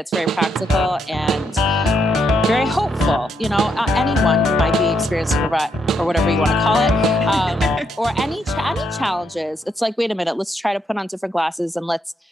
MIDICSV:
0, 0, Header, 1, 6, 480
1, 0, Start_track
1, 0, Tempo, 575816
1, 588, Time_signature, 4, 2, 24, 8
1, 8220, End_track
2, 0, Start_track
2, 0, Title_t, "Clean electric guitar"
2, 0, Program_c, 0, 27
2, 581, Note_on_c, 0, 38, 96
2, 587, Note_on_c, 0, 50, 104
2, 693, Note_off_c, 0, 38, 0
2, 701, Note_off_c, 0, 50, 0
2, 938, Note_on_c, 0, 38, 75
2, 1137, Note_off_c, 0, 38, 0
2, 1304, Note_on_c, 0, 43, 83
2, 1311, Note_on_c, 0, 55, 100
2, 1536, Note_off_c, 0, 43, 0
2, 1539, Note_on_c, 0, 45, 87
2, 1544, Note_off_c, 0, 55, 0
2, 1547, Note_on_c, 0, 57, 94
2, 1779, Note_off_c, 0, 45, 0
2, 1783, Note_off_c, 0, 57, 0
2, 1786, Note_on_c, 0, 50, 75
2, 1792, Note_on_c, 0, 62, 86
2, 1902, Note_off_c, 0, 50, 0
2, 1902, Note_on_c, 0, 45, 83
2, 1905, Note_off_c, 0, 62, 0
2, 1908, Note_on_c, 0, 57, 97
2, 2259, Note_off_c, 0, 45, 0
2, 2263, Note_on_c, 0, 38, 78
2, 2264, Note_off_c, 0, 57, 0
2, 2460, Note_off_c, 0, 38, 0
2, 2501, Note_on_c, 0, 38, 85
2, 2507, Note_on_c, 0, 50, 92
2, 2616, Note_off_c, 0, 38, 0
2, 2623, Note_off_c, 0, 50, 0
2, 2866, Note_on_c, 0, 38, 77
2, 3061, Note_off_c, 0, 38, 0
2, 3222, Note_on_c, 0, 43, 82
2, 3232, Note_on_c, 0, 55, 111
2, 3456, Note_off_c, 0, 43, 0
2, 3460, Note_on_c, 0, 45, 87
2, 3464, Note_off_c, 0, 55, 0
2, 3468, Note_on_c, 0, 57, 95
2, 3699, Note_off_c, 0, 45, 0
2, 3703, Note_off_c, 0, 57, 0
2, 3706, Note_on_c, 0, 50, 89
2, 3714, Note_on_c, 0, 62, 94
2, 3822, Note_off_c, 0, 50, 0
2, 3826, Note_off_c, 0, 62, 0
2, 3827, Note_on_c, 0, 45, 79
2, 3837, Note_on_c, 0, 57, 94
2, 4182, Note_off_c, 0, 45, 0
2, 4187, Note_off_c, 0, 57, 0
2, 4188, Note_on_c, 0, 38, 75
2, 4381, Note_off_c, 0, 38, 0
2, 4424, Note_on_c, 0, 38, 94
2, 4437, Note_on_c, 0, 50, 107
2, 4540, Note_off_c, 0, 38, 0
2, 4547, Note_off_c, 0, 50, 0
2, 4787, Note_on_c, 0, 38, 78
2, 4980, Note_off_c, 0, 38, 0
2, 5148, Note_on_c, 0, 43, 85
2, 5156, Note_on_c, 0, 55, 104
2, 5381, Note_off_c, 0, 43, 0
2, 5385, Note_off_c, 0, 55, 0
2, 5385, Note_on_c, 0, 45, 78
2, 5393, Note_on_c, 0, 57, 103
2, 5619, Note_off_c, 0, 45, 0
2, 5623, Note_off_c, 0, 57, 0
2, 5625, Note_on_c, 0, 50, 99
2, 5633, Note_on_c, 0, 62, 84
2, 5739, Note_off_c, 0, 50, 0
2, 5743, Note_off_c, 0, 62, 0
2, 5748, Note_on_c, 0, 45, 88
2, 5756, Note_on_c, 0, 57, 94
2, 6100, Note_off_c, 0, 45, 0
2, 6104, Note_off_c, 0, 57, 0
2, 6105, Note_on_c, 0, 38, 71
2, 6297, Note_off_c, 0, 38, 0
2, 6345, Note_on_c, 0, 38, 94
2, 6352, Note_on_c, 0, 50, 101
2, 6455, Note_off_c, 0, 38, 0
2, 6462, Note_off_c, 0, 50, 0
2, 6711, Note_on_c, 0, 38, 71
2, 6900, Note_off_c, 0, 38, 0
2, 7065, Note_on_c, 0, 43, 77
2, 7073, Note_on_c, 0, 55, 97
2, 7298, Note_off_c, 0, 43, 0
2, 7302, Note_off_c, 0, 55, 0
2, 7304, Note_on_c, 0, 45, 81
2, 7310, Note_on_c, 0, 57, 88
2, 7537, Note_off_c, 0, 45, 0
2, 7540, Note_off_c, 0, 57, 0
2, 7540, Note_on_c, 0, 50, 80
2, 7549, Note_on_c, 0, 62, 88
2, 7655, Note_off_c, 0, 50, 0
2, 7660, Note_off_c, 0, 62, 0
2, 7660, Note_on_c, 0, 43, 81
2, 7673, Note_on_c, 0, 55, 96
2, 7894, Note_off_c, 0, 43, 0
2, 7898, Note_on_c, 0, 38, 88
2, 7902, Note_off_c, 0, 55, 0
2, 7907, Note_on_c, 0, 50, 89
2, 8012, Note_off_c, 0, 38, 0
2, 8016, Note_on_c, 0, 48, 88
2, 8019, Note_off_c, 0, 50, 0
2, 8023, Note_on_c, 0, 60, 96
2, 8133, Note_off_c, 0, 48, 0
2, 8137, Note_off_c, 0, 60, 0
2, 8141, Note_on_c, 0, 43, 79
2, 8147, Note_on_c, 0, 55, 98
2, 8220, Note_off_c, 0, 43, 0
2, 8220, Note_off_c, 0, 55, 0
2, 8220, End_track
3, 0, Start_track
3, 0, Title_t, "Picked electric bass"
3, 0, Program_c, 1, 34
3, 585, Note_on_c, 1, 26, 92
3, 698, Note_off_c, 1, 26, 0
3, 952, Note_on_c, 1, 26, 75
3, 1175, Note_off_c, 1, 26, 0
3, 1310, Note_on_c, 1, 31, 84
3, 1534, Note_off_c, 1, 31, 0
3, 1552, Note_on_c, 1, 33, 90
3, 1776, Note_off_c, 1, 33, 0
3, 1793, Note_on_c, 1, 38, 83
3, 1904, Note_off_c, 1, 38, 0
3, 1912, Note_on_c, 1, 33, 85
3, 2248, Note_off_c, 1, 33, 0
3, 2277, Note_on_c, 1, 26, 75
3, 2499, Note_off_c, 1, 26, 0
3, 2513, Note_on_c, 1, 26, 98
3, 2625, Note_off_c, 1, 26, 0
3, 2863, Note_on_c, 1, 26, 70
3, 3091, Note_off_c, 1, 26, 0
3, 3230, Note_on_c, 1, 31, 94
3, 3455, Note_off_c, 1, 31, 0
3, 3472, Note_on_c, 1, 33, 111
3, 3695, Note_off_c, 1, 33, 0
3, 3714, Note_on_c, 1, 38, 96
3, 3825, Note_off_c, 1, 38, 0
3, 3830, Note_on_c, 1, 33, 94
3, 4165, Note_off_c, 1, 33, 0
3, 4193, Note_on_c, 1, 26, 86
3, 4415, Note_off_c, 1, 26, 0
3, 4427, Note_on_c, 1, 26, 83
3, 4541, Note_off_c, 1, 26, 0
3, 4784, Note_on_c, 1, 26, 76
3, 5009, Note_off_c, 1, 26, 0
3, 5144, Note_on_c, 1, 31, 90
3, 5369, Note_off_c, 1, 31, 0
3, 5380, Note_on_c, 1, 33, 99
3, 5607, Note_off_c, 1, 33, 0
3, 5614, Note_on_c, 1, 38, 80
3, 5732, Note_off_c, 1, 38, 0
3, 5741, Note_on_c, 1, 33, 83
3, 6078, Note_off_c, 1, 33, 0
3, 6101, Note_on_c, 1, 26, 71
3, 6326, Note_off_c, 1, 26, 0
3, 6342, Note_on_c, 1, 26, 103
3, 6455, Note_off_c, 1, 26, 0
3, 6711, Note_on_c, 1, 26, 80
3, 6932, Note_off_c, 1, 26, 0
3, 7062, Note_on_c, 1, 31, 84
3, 7286, Note_off_c, 1, 31, 0
3, 7301, Note_on_c, 1, 33, 102
3, 7526, Note_off_c, 1, 33, 0
3, 7553, Note_on_c, 1, 38, 77
3, 7661, Note_off_c, 1, 38, 0
3, 7673, Note_on_c, 1, 31, 90
3, 7893, Note_off_c, 1, 31, 0
3, 7912, Note_on_c, 1, 26, 82
3, 8020, Note_off_c, 1, 26, 0
3, 8031, Note_on_c, 1, 36, 92
3, 8135, Note_off_c, 1, 36, 0
3, 8140, Note_on_c, 1, 31, 89
3, 8220, Note_off_c, 1, 31, 0
3, 8220, End_track
4, 0, Start_track
4, 0, Title_t, "Muted clean electric guitar strokes"
4, 703, Note_on_c, 9, 29, 58
4, 786, Note_off_c, 9, 29, 0
4, 2626, Note_on_c, 9, 29, 66
4, 2709, Note_off_c, 9, 29, 0
4, 4555, Note_on_c, 9, 29, 70
4, 4638, Note_off_c, 9, 29, 0
4, 6465, Note_on_c, 9, 29, 62
4, 6549, Note_off_c, 9, 29, 0
4, 8220, End_track
5, 0, Start_track
5, 0, Title_t, "Muted picked electric bass strokes"
5, 712, Note_on_c, 9, 29, 39
5, 795, Note_off_c, 9, 29, 0
5, 2633, Note_on_c, 9, 29, 38
5, 2716, Note_off_c, 9, 29, 0
5, 4551, Note_on_c, 9, 29, 36
5, 4635, Note_off_c, 9, 29, 0
5, 6472, Note_on_c, 9, 29, 38
5, 6555, Note_off_c, 9, 29, 0
5, 8220, End_track
6, 0, Start_track
6, 0, Title_t, "Drums"
6, 104, Note_on_c, 9, 38, 59
6, 187, Note_off_c, 9, 38, 0
6, 223, Note_on_c, 9, 38, 76
6, 307, Note_off_c, 9, 38, 0
6, 345, Note_on_c, 9, 38, 88
6, 428, Note_off_c, 9, 38, 0
6, 462, Note_on_c, 9, 45, 86
6, 546, Note_off_c, 9, 45, 0
6, 584, Note_on_c, 9, 42, 64
6, 585, Note_on_c, 9, 36, 101
6, 667, Note_off_c, 9, 42, 0
6, 669, Note_off_c, 9, 36, 0
6, 828, Note_on_c, 9, 42, 70
6, 912, Note_off_c, 9, 42, 0
6, 1068, Note_on_c, 9, 42, 63
6, 1069, Note_on_c, 9, 38, 102
6, 1151, Note_off_c, 9, 42, 0
6, 1153, Note_off_c, 9, 38, 0
6, 1309, Note_on_c, 9, 36, 89
6, 1313, Note_on_c, 9, 42, 67
6, 1392, Note_off_c, 9, 36, 0
6, 1396, Note_off_c, 9, 42, 0
6, 1550, Note_on_c, 9, 36, 97
6, 1553, Note_on_c, 9, 42, 65
6, 1634, Note_off_c, 9, 36, 0
6, 1636, Note_off_c, 9, 42, 0
6, 1789, Note_on_c, 9, 42, 76
6, 1873, Note_off_c, 9, 42, 0
6, 1910, Note_on_c, 9, 36, 103
6, 1993, Note_off_c, 9, 36, 0
6, 2029, Note_on_c, 9, 42, 68
6, 2031, Note_on_c, 9, 38, 106
6, 2113, Note_off_c, 9, 42, 0
6, 2114, Note_off_c, 9, 38, 0
6, 2269, Note_on_c, 9, 42, 68
6, 2352, Note_off_c, 9, 42, 0
6, 2510, Note_on_c, 9, 36, 116
6, 2512, Note_on_c, 9, 42, 74
6, 2593, Note_off_c, 9, 36, 0
6, 2595, Note_off_c, 9, 42, 0
6, 2746, Note_on_c, 9, 42, 61
6, 2830, Note_off_c, 9, 42, 0
6, 2865, Note_on_c, 9, 42, 57
6, 2948, Note_off_c, 9, 42, 0
6, 2987, Note_on_c, 9, 42, 60
6, 2989, Note_on_c, 9, 38, 105
6, 3071, Note_off_c, 9, 42, 0
6, 3072, Note_off_c, 9, 38, 0
6, 3228, Note_on_c, 9, 42, 69
6, 3230, Note_on_c, 9, 36, 97
6, 3311, Note_off_c, 9, 42, 0
6, 3313, Note_off_c, 9, 36, 0
6, 3470, Note_on_c, 9, 36, 100
6, 3473, Note_on_c, 9, 42, 65
6, 3553, Note_off_c, 9, 36, 0
6, 3556, Note_off_c, 9, 42, 0
6, 3709, Note_on_c, 9, 42, 70
6, 3792, Note_off_c, 9, 42, 0
6, 3829, Note_on_c, 9, 36, 106
6, 3912, Note_off_c, 9, 36, 0
6, 3946, Note_on_c, 9, 42, 61
6, 3948, Note_on_c, 9, 38, 101
6, 4030, Note_off_c, 9, 42, 0
6, 4031, Note_off_c, 9, 38, 0
6, 4190, Note_on_c, 9, 42, 68
6, 4273, Note_off_c, 9, 42, 0
6, 4427, Note_on_c, 9, 36, 102
6, 4427, Note_on_c, 9, 42, 67
6, 4510, Note_off_c, 9, 42, 0
6, 4511, Note_off_c, 9, 36, 0
6, 4662, Note_on_c, 9, 42, 64
6, 4745, Note_off_c, 9, 42, 0
6, 4903, Note_on_c, 9, 42, 64
6, 4905, Note_on_c, 9, 38, 92
6, 4986, Note_off_c, 9, 42, 0
6, 4988, Note_off_c, 9, 38, 0
6, 5142, Note_on_c, 9, 42, 60
6, 5143, Note_on_c, 9, 36, 91
6, 5225, Note_off_c, 9, 42, 0
6, 5226, Note_off_c, 9, 36, 0
6, 5380, Note_on_c, 9, 42, 67
6, 5382, Note_on_c, 9, 36, 87
6, 5463, Note_off_c, 9, 42, 0
6, 5465, Note_off_c, 9, 36, 0
6, 5624, Note_on_c, 9, 42, 74
6, 5707, Note_off_c, 9, 42, 0
6, 5743, Note_on_c, 9, 36, 111
6, 5826, Note_off_c, 9, 36, 0
6, 5863, Note_on_c, 9, 42, 62
6, 5864, Note_on_c, 9, 38, 92
6, 5946, Note_off_c, 9, 42, 0
6, 5948, Note_off_c, 9, 38, 0
6, 6104, Note_on_c, 9, 42, 75
6, 6187, Note_off_c, 9, 42, 0
6, 6341, Note_on_c, 9, 36, 97
6, 6345, Note_on_c, 9, 42, 75
6, 6424, Note_off_c, 9, 36, 0
6, 6428, Note_off_c, 9, 42, 0
6, 6581, Note_on_c, 9, 42, 74
6, 6664, Note_off_c, 9, 42, 0
6, 6703, Note_on_c, 9, 42, 56
6, 6786, Note_off_c, 9, 42, 0
6, 6818, Note_on_c, 9, 42, 56
6, 6820, Note_on_c, 9, 38, 97
6, 6901, Note_off_c, 9, 42, 0
6, 6903, Note_off_c, 9, 38, 0
6, 7061, Note_on_c, 9, 36, 101
6, 7064, Note_on_c, 9, 42, 65
6, 7144, Note_off_c, 9, 36, 0
6, 7148, Note_off_c, 9, 42, 0
6, 7301, Note_on_c, 9, 36, 96
6, 7303, Note_on_c, 9, 42, 60
6, 7385, Note_off_c, 9, 36, 0
6, 7386, Note_off_c, 9, 42, 0
6, 7545, Note_on_c, 9, 42, 71
6, 7628, Note_off_c, 9, 42, 0
6, 7784, Note_on_c, 9, 38, 55
6, 7867, Note_off_c, 9, 38, 0
6, 7903, Note_on_c, 9, 48, 60
6, 7986, Note_off_c, 9, 48, 0
6, 8018, Note_on_c, 9, 45, 89
6, 8102, Note_off_c, 9, 45, 0
6, 8143, Note_on_c, 9, 43, 71
6, 8220, Note_off_c, 9, 43, 0
6, 8220, End_track
0, 0, End_of_file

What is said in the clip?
It's very practical and very hopeful. You know, uh, anyone who might be experiencing a rut or whatever you want to call it, um, or any any challenges. It's like, wait a minute, let's try to put on different glasses and let's